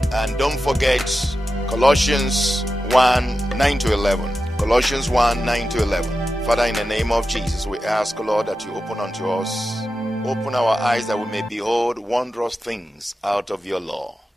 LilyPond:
<<
  \new Staff \with { instrumentName = "Ambient pad" } { \time 4/4 \key a \minor \tempo 4 = 125 << { f''1 | g''1 | g''1~ | g''1 |
g''1 | a''1 | } \\ { <g g' b'>1~ | <g g' b'>1 | <e e' d''>1~ | <e e' d''>1 |
<a, a c''>1~ | <a, a c''>1 | } >> }
  \new Staff \with { instrumentName = "Synth texture" } { \time 4/4 \key a \minor << { <f' b'>1~ | <f' b'>1 | <e' d''>1~ | <e' d''>1 |
<a' g''>1~ | <a' g''>1 | } \\ { g1~ | g1~ | g1~ | g1 |
c'1~ | c'1 | } >> }
  \new Staff \with { instrumentName = "808-style bass" } { \clef bass \time 4/4 \key a \minor g,,4. g,,4 g,,4. | g,,2~ g,,8 g,,4 g,,8 | e,,4 e,8 e,,4 e,,8. f,,8. | e,,2~ e,,8 e,,4 e,,8 |
r1 | r1 | }
  \new DrumStaff \with { instrumentName = "Drums" } \drummode { \time 4/4 <hh bd>8 hh8 hh8 <hh bd>8 <hc hh>8 <hh bd>8 hh8 hh8 | <hh bd>8 hh8 hh8 hh8 <hc hh>8 <hh bd>8 hh16 ss16 <hh bd>8 | <hh bd>8 hh8 hh8 <hh bd>8 <hc hh>8 <hh bd>8 hh8 hh8 | <hh bd>8 hh8 hh8 hh8 <hc hh>8 <hh bd>16 hh16 hh16 ss16 <hh bd>8 |
r4 r4 r4 r4 | r4 r4 r4 r4 | }
>>